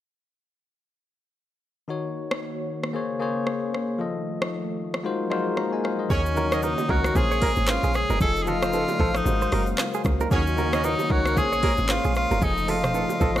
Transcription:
1.88 D#3 A#3 D#4 F#4 C#5
2.31 cross-stick
2.83 cross-stick
2.93 C#3 A#3 G#4 C5 C#5
3.20 A#3 G#4 C5 C#5
3.47 cross-stick
3.74 cross-stick
3.98 D#3 F3 A3 F4 A4 D#5
4.42 cross-stick
4.94 cross-stick
5.04 F#3 G#3 A#3 D#4 F4 F#4 G#4 A#4 C5
5.30 G#3 D#4 F4 F#4 A#4 C5, cross-stick
5.57 F5 A#5, cross-stick
5.73 D#5 G#5
5.84 C5 F5, cross-stick
5.99 A#4 D#5
6.09 D#2 C#3 D#3 F#3 A#3 C#4 D#4 F#4 G#4 A#4 C#5, kick, low conga, shaker
6.26 shaker
6.35 D#3 D#4 F#4 A#4 C#5, low bongo, low conga, shaker
6.52 D#4 F#4 A#4 C#5 D#5, cross-stick, shaker
6.63 D#4 A#4, high bongo, shaker
6.78 low bongo, shaker
6.88 C#2 D#3 C#4 D#4 F#4 A#4 C#5, kick, high bongo
7.04 A#3 D#4 F#4 A#4, cross-stick, shaker
7.14 A#1 C#3 G#3 A#3 C#4 F4 G#4 C5 C#5, kick, low conga, shaker
7.31 C#5, shaker
7.42 A#3 C#4 F4 A#4, kick, open hi-hat, low bongo
7.56 G#1, shaker
7.67 F4, cross-stick, clap, high bongo, shaker
7.83 A#1 G#4, shaker
7.94 G#4, cross-stick, shaker
8.10 F#1 A#4, high bongo, low bongo, shaker
8.19 F1 F3 A3 D#4 F4 G#4 A4 D#5, kick, low conga, shaker
8.36 shaker
8.43 F3 F4 G#4
8.47 F4 A4 D#5, low bongo, low conga, shaker
8.62 C5, cross-stick, shaker
8.73 A4, high bongo, shaker
8.88 low bongo, shaker
8.98 A1 F3 F4 A4 C5, kick, high bongo
9.15 D#4, cross-stick, shaker
9.24 G#1 F#3 G#3 A#3 F#4 A#4 C5 F5, low conga, shaker
9.42 C5, shaker
9.52 F#1 A#4, cross-stick, open hi-hat, low bongo
9.67 shaker
9.78 cross-stick, clap, high bongo, shaker
9.94 G#4, shaker
10.04 C#2, kick, cross-stick, shaker
10.20 A#4, high bongo, low bongo, shaker
10.30 D#2 C#3 D#3 C#4 D#4 F#4 G#4 A#4 C#5, kick, low conga, shaker
10.47 shaker
10.56 D#3 D#4 F#4 A#4 C#5, low bongo, low conga, shaker
10.73 D#4 F#4 A#4 C#5 D#5, cross-stick, shaker
10.84 D#4 A#4, high bongo, shaker
10.99 low bongo, shaker
11.09 C#2 D#3 C#4 D#4 F#4 A#4 C#5, kick, high bongo
11.25 A#3 D#4 F#4 A#4, cross-stick, shaker
11.35 A#1 C#3 G#3 A#3 C#4 F4 G#4 C5 C#5, kick, low conga, shaker
11.53 C#5, shaker
11.63 A#3 C#4 F4 A#4, kick, open hi-hat, low bongo
11.77 G#1, shaker
11.88 F4, cross-stick, clap, high bongo, shaker
12.04 A#1 G#4, shaker
12.15 F4, cross-stick, shaker
12.31 F#1 A#4, high bongo, low bongo, shaker
12.41 F1 F3 A3 D#4 F4 G#4 A4 D#5, kick, low conga, shaker
12.57 shaker
12.67 F3 F4 A4 D#5, open hi-hat, low bongo, low conga, shaker
12.84 C5, cross-stick, mid tom, shaker
12.94 A4, high bongo, shaker
13.09 low bongo, shaker
13.19 A1 F3 F4 A4 D#5, kick, high bongo, shaker
13.36 cross-stick

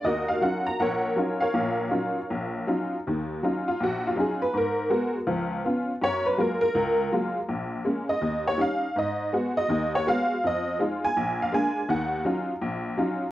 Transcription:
0.04 D#2 F#4 A#4 D#5
0.28 F5
0.41 F#3 C#4 D#4 F4 F#5
0.66 A#5
0.80 A#1 A#4 C#5 F#5
1.16 F#3 C#4 D#4 F4
1.40 A#4 C#5 F5
1.53 A#1 A#2
1.91 F#3 C#4 D#4 F4
2.30 A#1
2.67 F#3 C#4 D#4 F4
3.07 D#2 D#3
3.43 F#3 C#4 D#4 F4
3.68 F4
3.80 A#1 F#4
4.07 F4
4.16 F#3 C#4 D#4 F4
4.20 G#4
4.42 B4
4.54 G#2 A#4
4.90 G#3 B3 F#4
5.27 C#2 F3
5.64 B3 C#4 F4
6.01 F#2 C#5
6.26 B4
6.38 F#3 G#3 A#3 F4 A#4
6.61 A#4
6.75 C#2
7.12 F#3 G#3 A#3 F4
7.48 A#1
7.84 G#3 A#3 C#4
8.09 D#5
8.21 D#2
8.47 C#5
8.57 G3 C#4 D#4 F5
8.96 G#2 D#5
9.33 G#3 B3 F#4
9.57 D#5
9.68 D#2 D#3
9.95 C#5
10.07 G#3 B3 F#4 F5
10.44 F2 D#5
10.79 G#3 D#4 F4
11.04 G#5
11.17 A#1
11.42 F5
11.52 G#3 A#3 D4 G#5
11.89 D#2 D#3 F#5
12.25 F#3 C#4 D#4 F4
12.62 A#1
12.98 F#3 C#4 D#4 F4

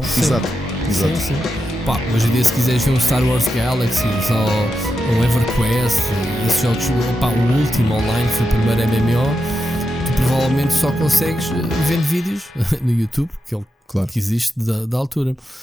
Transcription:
Already playing: F#1 F#2 C#3 F#3 A#3 C#4
0.17 F#1 F#3 A#3 C#4, ride
0.42 F#1 C#3 F#3 A#3 C#4, snare, ride
0.68 F#1 F#3 A#3 C#4, ride
0.81 kick, snare
0.93 E1 E3 G#3 B3 E4, ride
1.19 G#3 B3 E4, kick, ride
1.33 snare
1.44 G#1 E3 G#3 B3 E4, snare, ride
1.57 kick
1.70 ride
1.94 F#1 F#2 C#3 F#3 A#3 C#4, kick, ride
2.08 snare
2.19 F#1 F#3 A#3 C#4, ride
2.44 F#1 C#3 F#3 A#3 C#4, snare, ride
2.69 A#1 F#3 A#3 C#4, ride
2.83 kick
2.95 B1 B2 F#3 B3 C#4, ride
3.20 F#3 B3 C#4, kick, snare, ride
3.46 B1 B2 F#3 B3 C#4, snare, ride
3.59 kick
3.71 B1, ride
3.85 snare
3.96 F#1 F#2 C#3 F#3 A#3 C#4 D#5, kick, ride
4.10 snare
4.21 F#1 F#3 A#3 C#4, ride
4.47 F#1 C#3 F#3 A#3 C#4 C#5, snare, ride
4.72 F#1 F#3 A#3 C#4, ride
4.84 B4, kick
4.97 E1 E3 G#3 B3 E4 A#4, ride
5.11 snare
5.22 G#3 B3 E4, kick, ride
5.47 G#1 E3 G#3 B3 B4, snare, ride
5.51 E4
5.61 kick, snare
5.73 ride
5.85 A#4
5.97 F#1 F#2 C#3 F#3 A#3 C#4 G#4, kick, ride
6.12 snare
6.21 F#1 A#3 C#4 F#4, ride
6.26 F#3
6.47 F#1 C#3 F#3 A#3 C#4, snare, ride
6.72 A#1 F#3 A#3 C#4, ride
6.86 kick
6.98 B1 B2 F#3 B3 C#4, snare
7.23 F#3 B3 C#4, high tom
7.37 high tom
7.48 B1 B2 F#3 B3 C#4, mid tom
7.74 D#2, floor tom
7.87 floor tom
7.98 E1 E3 G#3 B3 E4 G#4, kick, crash
8.24 kick, crash
8.37 crash
8.50 kick, crash
8.62 crash
8.75 kick, crash
8.87 crash
9.00 kick, crash
9.12 crash
9.24 kick, crash
9.37 crash
9.50 kick, crash
9.62 crash
9.75 kick, crash
9.88 crash
10.00 kick, crash
10.13 crash
10.26 snare
10.39 snare
10.51 high tom
10.63 high tom
10.75 high tom
10.88 mid tom
11.01 mid tom
11.13 mid tom
11.26 mid tom
11.38 mid tom
11.51 floor tom
11.64 floor tom
11.70 E1 E3 G#3 B3 E4 G#4, kick, snare, crash

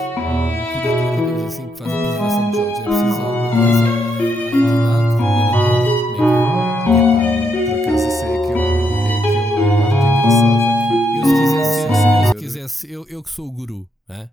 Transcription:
Already playing: F#4 C#5
0.16 E2 B3 E4
0.83 B2 G#4
1.17 E3 E4
1.85 E3 B3 E5
1.92 G#4
2.18 G#3 G#5
2.52 G#4 G#5
2.86 G#3 E4 F#5
3.20 B2
3.51 A#2 A#3 F5
3.85 C#5
4.19 F4 D#5
4.53 A#2 C#4 F5
5.18 G#2 B3 G#5
5.52 B2 B5
5.84 G#4 B5
6.03 B5
6.19 B2 D#4 G#5
6.53 F#3
6.86 D#2 A#3 F#5
7.20 D#5
7.53 F#4 F#5
7.68 C#5
7.87 D#2 D#4 A#5
8.27 F#4
8.55 E2 B3 B5
8.89 G#2
9.24 G#4 G#5
9.50 G#4
9.55 G#2 E4 F#5
9.89 C#3 G#5
10.23 A#2 A#3
10.58 G#5
10.90 F4
11.22 D#3 C#4 A#5
11.58 D#5
11.89 G#2 B3 F#5
12.02 F#5
12.22 B2 A#5

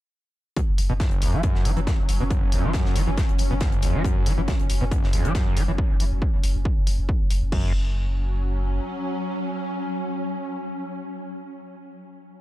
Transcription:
0.56 F#2 F#3 C#4, kick, closed hi-hat
0.68 F#1
0.78 F#1, closed hi-hat, open hi-hat
0.90 F#1 B2
1.00 F#1, kick, snare, closed hi-hat
1.11 F#1, closed hi-hat
1.22 F#1 F#2, closed hi-hat, open hi-hat
1.33 F#1 F#3
1.43 F#2, kick, closed hi-hat
1.55 F#1, snare
1.65 F#1 F#3, closed hi-hat, open hi-hat
1.77 F#1 E3, closed hi-hat
1.87 F#2, kick, snare, closed hi-hat
1.98 F#1
2.09 F#1, closed hi-hat, open hi-hat
2.20 F#1 B2
2.30 F#1, kick, closed hi-hat
2.42 F#1
2.52 F#1 F#2, closed hi-hat, open hi-hat
2.64 F#1 F#3
2.73 F#2, kick, snare, closed hi-hat
2.85 F#1, snare
2.96 F#1 F#3, closed hi-hat, open hi-hat
3.07 F#1 E3
3.17 F#2, kick, snare, closed hi-hat
3.29 F#1, closed hi-hat
3.38 F#1, closed hi-hat, open hi-hat
3.51 F#1 B2
3.61 F#1, kick, snare, closed hi-hat
3.72 F#1, closed hi-hat
3.82 F#1 F#2, closed hi-hat, open hi-hat
3.94 F#1 F#3
4.04 F#2, kick, closed hi-hat
4.16 F#1
4.26 F#1 F#3, closed hi-hat, open hi-hat
4.38 F#1 E3
4.48 F#2, kick, snare, closed hi-hat
4.59 F#1, closed hi-hat
4.69 F#1, closed hi-hat, open hi-hat
4.81 F#1 B2
4.91 F#1, kick, closed hi-hat
5.03 F#1, snare
5.13 F#1 F#2, closed hi-hat, open hi-hat
5.24 F#1 F#3, closed hi-hat
5.35 F#2, kick, snare, closed hi-hat
5.46 F#1
5.57 F#1 F#3, closed hi-hat, open hi-hat
5.68 F#1 E3
5.78 kick
5.90 F#1
6.00 F#1, open hi-hat
6.11 F#1
6.22 kick
6.33 F#1
6.44 F#1, open hi-hat
6.55 F#1
6.65 kick
6.77 F#1
6.87 F#1, open hi-hat
6.98 F#1
7.09 kick
7.20 F#1
7.31 F#1, open hi-hat
7.42 F#1
7.52 F#1 F#2 F#3 C#4, kick, crash

